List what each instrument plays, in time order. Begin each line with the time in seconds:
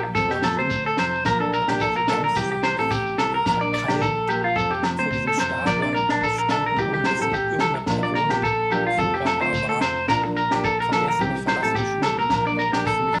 Already playing: fingered electric bass A#1
0.03 muted clean electric guitar stroke
0.14 fingered electric bass F1, nylon-string guitar F3 A3 C4, clean electric guitar A4, kick, snare, shekere
0.30 clean electric guitar G4, snare, shekere
0.42 nylon-string guitar F3 A3 C4, clean electric guitar A4, snare, low agogo, shekere
0.58 fingered electric bass D2, nylon-string guitar A3 C4, clean electric guitar C5
0.70 kick, shekere
0.86 clean electric guitar A4
0.97 fingered electric bass F1, nylon-string guitar F3 A3 C4, clean electric guitar C5, snare, low agogo, shekere
1.13 shekere
1.25 fingered electric bass A#1, nylon-string guitar F3 A#3, clean electric guitar A#4, muted nylon-string guitar stroke, kick, snare, low agogo, shekere
1.39 nylon-string guitar A#3 D4, clean electric guitar A4
1.53 clean electric guitar A#4, shekere
1.68 fingered electric bass A#1, nylon-string guitar A#3 D4, clean electric guitar G4, snare, low agogo
1.80 clean electric guitar A4, kick, shekere
1.95 clean electric guitar A#4, shekere
2.08 nylon-string guitar F3 A#3 D4, clean electric guitar A4, snare, low agogo, shekere
2.24 clean electric guitar A#4
2.35 fingered electric bass C2, nylon-string guitar E3 C4 E4 G4, clean electric guitar G4, kick, shekere
2.52 clean electric guitar G4
2.62 nylon-string guitar E3 C4 E4 G4, clean electric guitar C5, snare, low agogo, shekere
2.78 fingered electric bass A1, nylon-string guitar C4 E4 G4, clean electric guitar A4, shekere
2.91 clean electric guitar G4, kick, shekere
3.06 shekere
3.18 fingered electric bass C2, nylon-string guitar E3 C4 E4 G4, clean electric guitar A4, snare, low agogo, shekere
3.34 clean electric guitar A#4
3.46 fingered electric bass A#1, nylon-string guitar F3 A#3 D4, kick, snare, low agogo, shekere
3.61 nylon-string guitar A#3 D4, clean electric guitar D5
3.73 clean electric guitar D5, shekere
3.88 fingered electric bass A#1, nylon-string guitar A#3 D4, clean electric guitar G4, snare, low agogo, shekere
4.01 clean electric guitar A4, kick, shekere
4.28 nylon-string guitar F3 A#3 D4, clean electric guitar G4, low agogo, shekere
4.44 clean electric guitar F4
4.56 fingered electric bass F1, nylon-string guitar F3 A3 C4, clean electric guitar A4, kick, shekere
4.71 clean electric guitar G4, shekere
4.83 nylon-string guitar F3 A3 C4, muted clean electric guitar stroke, snare, low agogo, shekere
4.99 fingered electric bass D2, nylon-string guitar A3 C4, clean electric guitar C5
5.11 kick, shekere
5.27 clean electric guitar A4
5.37 fingered electric bass F1, nylon-string guitar F3 A3 C4, clean electric guitar C5, snare, low agogo, shekere
5.55 shekere
5.65 fingered electric bass A#1, nylon-string guitar F3 A#3 D4, clean electric guitar D5, kick, snare, low agogo, shekere
5.81 nylon-string guitar A#3 D4, clean electric guitar D5
5.95 clean electric guitar A#4, shekere
6.09 fingered electric bass A#1, nylon-string guitar A#3 D4, clean electric guitar D4, snare, low agogo
6.21 clean electric guitar A4, kick, shekere
6.38 clean electric guitar A#4, shekere
6.49 nylon-string guitar F3 D4, clean electric guitar A4, muted nylon-string guitar stroke, snare, low agogo, shekere
6.66 clean electric guitar A#4
6.77 fingered electric bass C2, nylon-string guitar E3 C4 E4 G4, clean electric guitar G4, kick, shekere
6.93 clean electric guitar G4, shekere
7.04 nylon-string guitar C4 E4, clean electric guitar C5, snare, low agogo, shekere
7.08 nylon-string guitar G4
7.19 fingered electric bass A1, nylon-string guitar C4 E4 G4, clean electric guitar A4
7.32 clean electric guitar G4, kick, shekere
7.58 fingered electric bass C2, nylon-string guitar E3 E4 G4, clean electric guitar A4, muted nylon-string guitar stroke, snare, low agogo, shekere
7.75 muted clean electric guitar stroke, shekere
7.86 fingered electric bass A#1, nylon-string guitar F3 A#3 D4 F4, kick, snare, low agogo, shekere
8.03 nylon-string guitar A#3 D4 F4, clean electric guitar D5
8.14 clean electric guitar A#4, snare, shekere
8.29 fingered electric bass A#1, nylon-string guitar A#3 F4, clean electric guitar G4, muted nylon-string guitar stroke, snare, low agogo
8.42 clean electric guitar A4, kick, shekere
8.70 nylon-string guitar F3 A#3 D4 F4, clean electric guitar G4, low agogo, shekere
8.87 clean electric guitar F4
8.97 fingered electric bass F1, nylon-string guitar A3 C4 F4, clean electric guitar A4, kick, shekere
9.14 clean electric guitar G4, shekere
9.25 nylon-string guitar A3 C4 F4, clean electric guitar A4, snare, low agogo, shekere
9.40 fingered electric bass D2, nylon-string guitar C4 F4, clean electric guitar C5
9.53 kick, snare, shekere
9.69 clean electric guitar A4
9.81 fingered electric bass F1, nylon-string guitar A3 C4 F4, clean electric guitar C5, snare, low agogo, shekere
9.96 shekere
10.08 fingered electric bass A#1, nylon-string guitar F3 A#3 D4 F4, clean electric guitar A#4, kick, snare, low agogo, shekere
10.23 nylon-string guitar A#3 D4 F4, muted clean electric guitar stroke
10.37 clean electric guitar A#4, shekere
10.51 fingered electric bass A#1, nylon-string guitar A#3 D4 F4, clean electric guitar G4, snare, low agogo
10.64 clean electric guitar A4, kick, shekere
10.80 clean electric guitar A#4, shekere
10.92 nylon-string guitar F3 A#3 D4 F4, clean electric guitar A4, snare, low agogo, shekere
11.08 clean electric guitar A#4
11.19 fingered electric bass C2, nylon-string guitar E3 C4 E4 G4, clean electric guitar G4, kick, shekere
11.36 shekere
11.46 nylon-string guitar E3 C4 E4 G4, clean electric guitar C5, snare, low agogo, shekere
11.62 fingered electric bass A1, nylon-string guitar C4 E4 G4, clean electric guitar A4
11.75 clean electric guitar G4, kick, shekere
12.02 fingered electric bass C2, nylon-string guitar E3 C4 E4 G4, clean electric guitar A4, snare, low agogo, shekere
12.19 clean electric guitar A#4, shekere
12.30 fingered electric bass A#1, nylon-string guitar F3 A#3 D4, kick, snare, low agogo, shekere
12.46 nylon-string guitar A#3 D4, clean electric guitar D5, shekere
12.59 clean electric guitar A#4, shekere
12.73 fingered electric bass A#1, nylon-string guitar A#3 D4, clean electric guitar G4, snare, low agogo
12.85 clean electric guitar A4, kick, shekere
13.13 nylon-string guitar F3 A#3, clean electric guitar D4, low agogo, shekere